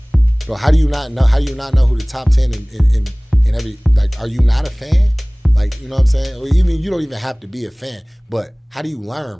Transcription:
0.14 kick loud
0.41 closed hi-hat medium
0.67 kick loud
0.94 closed hi-hat medium
1.20 kick loud
1.47 closed hi-hat medium
1.73 kick loud
2.00 closed hi-hat medium
2.27 kick loud
2.53 closed hi-hat medium
2.80 kick loud
3.06 closed hi-hat medium
3.33 kick loud
3.59 closed hi-hat medium
3.86 kick loud
4.12 closed hi-hat medium
4.39 kick loud
4.65 closed hi-hat medium
4.92 kick loud
5.19 closed hi-hat medium
5.45 kick loud
5.72 closed hi-hat medium
5.98 kick loud
6.25 closed hi-hat medium
6.51 kick loud

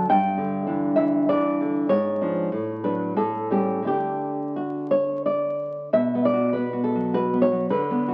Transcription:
0.09 1.86 G2 medium
0.09 0.95 G5 medium
0.38 1.29 D3 medium
0.67 0.95 E3 soft
0.67 1.27 D4 medium
0.96 1.28 E3 medium
0.96 1.27 E5 medium
1.29 1.86 E3 medium
1.29 1.86 D4 medium
1.29 1.87 D5 medium
1.61 1.91 D3 medium
1.89 2.48 G#2 medium
1.89 2.78 C#5 loud
2.21 2.48 F3 soft
2.21 2.48 D4 soft
2.52 3.15 A2 medium
2.84 3.14 F#3 soft
2.84 3.14 D4 soft
2.84 3.15 B4 medium
3.17 3.84 A2 medium
3.17 3.49 A4 medium
3.51 3.82 G3 soft
3.51 3.83 C#4 soft
3.51 3.85 G4 medium
3.82 5.89 D3 soft
3.82 5.90 A3 soft
3.82 5.90 D4 soft
3.87 4.55 G4 medium
4.56 4.90 F#4 soft
4.91 5.25 C#5 medium
5.26 5.91 D5 medium
5.93 7.65 B2 medium
5.93 6.23 E5 medium
6.15 6.53 B3 soft
6.25 6.54 D5 medium
6.34 6.72 F#4 soft
6.53 7.32 B3 soft
6.53 6.82 B4 medium
6.73 7.13 F#4 medium
6.84 7.12 A4 medium
6.95 7.51 F#3 soft
7.14 7.70 F#4 medium
7.14 7.41 B4 medium
7.33 7.70 B3 soft
7.42 7.68 C#5 medium
7.52 7.70 F#3 soft
7.70 8.14 D3 medium
7.70 8.14 B4 medium
7.91 8.14 B3 medium
8.08 8.14 F#4 medium

